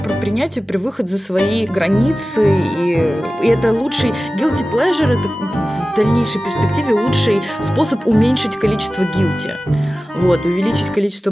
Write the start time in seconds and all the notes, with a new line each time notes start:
0.08 G1 B2 D3 G3 D4 G4 B4 D5
1.38 G1 B2 D3 G3 D4 G4 B4 D5
1.68 F4
1.81 D#4
1.90 C2 C3 D#3 G3 C4 G4 A#5
2.33 D4
2.43 G1 G2 D#3 G3 C4 G4
2.72 C4
2.94 F2 C3 F3 G#3 D#4 F4 G#5
3.22 F4
3.47 C2 C3 F3 G#3 F4
3.74 D#4
3.87 D4
3.98 F2 D3 F3 A#3 F4 A#5
4.39 C4
4.49 F2 D3 F3 A#3 D4 F4
4.64 D#4
4.77 F4
4.89 D4
5.00 G1 G2 D3 G3 B3 D#4 G4 B5
5.15 F4
5.28 D#4
5.40 D4
5.46 D#4
5.52 D2 D3 G3 B3 D4 G4 G5
5.80 G#4
5.92 G4
6.03 G1 G2 E3 A#3 C4 G4 A#5
6.44 F4
6.55 G1 G2 E3 A#3 C4 G4
6.83 G4
6.96 F4
7.07 G#1 G#2 F3 G#3 C4 G#4 G#5
7.48 D#4
7.59 G#1 G#2 F3 G#3 C4 G#4
7.87 F4
7.99 D#4
8.10 G1 G2 D3 G3 B3 D4 G4 G5
8.38 G4
8.62 D2 D3 G3 B3 G4
8.90 B4
9.14 G1 G2 D3 G3 B3 G4
9.66 D2 D3 G3 B3 G4
9.95 F4
10.08 D#4 B5
10.17 C2 C3 D#3 G3 C4 D#4 G4 C6
10.61 D4
10.70 G1 G2 D#3 G3 C4 D#4 G4 A#5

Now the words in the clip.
про принятие, про выход за свои границы. И, и это лучший... Guilty pleasure– это в дальнейшей перспективе лучший способ уменьшить количество guilty. Вот, и увеличить количество